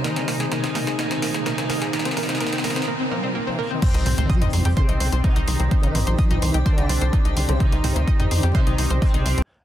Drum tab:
CC |--------------------------------|--------------------------------|x-------------------------------|--------------------------------|
HH |x-x-o-x-x-x-o-x-x-x-o-x-x-x-o-x-|x-x-o-x-x-x-o-x-----------------|x-x-o-x-x-x-o-x-x-x-o-x-x-x-o-x-|x-x-o-x-x-x-o-x-x-x-o-x-x-x-o-x-|
SD |o-o-o-o-o-o-o-o-o-o-o-o-o-o-o-o-|oooooooooooooooo----------------|--------------------------------|--------------------------------|
T2 |----o-----------------o---o-----|----o---------------------------|----o-----o---------------------|----o-----o---------------------|
BD |--------------------------------|--------------------------------|o-------o-------o-------o-------|o-------o-------o-------o-------|

CC |--------------------------------|
HH |x-x-o-x-x-x-o-x-x-x-o-x-x-x-o-x-|
SD |--------------------------------|
T2 |----o-----o---------------------|
BD |o-------o-------o-------o-------|